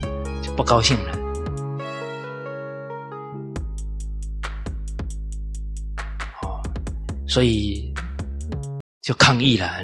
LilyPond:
<<
  \new Staff \with { instrumentName = "Violin section" } { \time 4/4 \key cis \dorian \tempo 4 = 136 r8 gis''8 r2. | e''4 r2. | r1 | r1 |
r1 | }
  \new Staff \with { instrumentName = "Synth keys" } { \time 4/4 \key cis \dorian cis''8 ais'8 b'8 cis''4 gis'4. | cis''8 ais'8 b'8 cis''4 ais'8 gis'8 r8 | r1 | r1 |
r1 | }
  \new Staff \with { instrumentName = "Woodwind section" } { \time 4/4 \key cis \dorian << { gis'1 | ais'1 | r1 | r1 |
r1 | } \\ { <cis cis' e'>1~ | <cis cis' e'>1 | r1 | r1 |
r1 | } >> }
  \new Staff \with { instrumentName = "Tine electric piano" } { \time 4/4 \key cis \dorian <cis gis e' gis'>1~ | <cis gis e' gis'>2.~ <cis gis e' gis'>8 <cis gis e' g'>8 | r1 | r1 |
r1 | }
  \new Staff \with { instrumentName = "808-style bass" } { \clef bass \time 4/4 \key cis \dorian cis,2 b,,16 cis,16 cis,8 dis,16 cis8. | r1 | gis,,2~ gis,,8 gis,,8. gis,,8.~ | gis,,2~ gis,,16 r16 gis,,8 gis,,16 gis,,16 gis,,8 |
cis,2 b,,16 cis,16 cis,8 dis,16 cis8. | }
  \new DrumStaff \with { instrumentName = "Drums" } \drummode { \time 4/4 <hh bd>8 hh8 hh8 hh8 <hc hh>8 <hh bd>8 hh16 bd16 hh8 | r4 r4 r4 r4 | <hh bd>8 hh8 hh8 hh8 <hc hh>8 <hh bd>8 hh16 bd16 hh8 | hh8 hh8 hh8 <hc hh>8 <hc hh>8 <hh bd>8 <hh bd>16 bd16 <hh bd>8 |
<hh bd>8 hh8 hh8 hh8 <hc hh>8 <hh bd>8 hh16 bd16 hh8 | }
>>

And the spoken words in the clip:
就不高兴了。哦，所以就抗议了。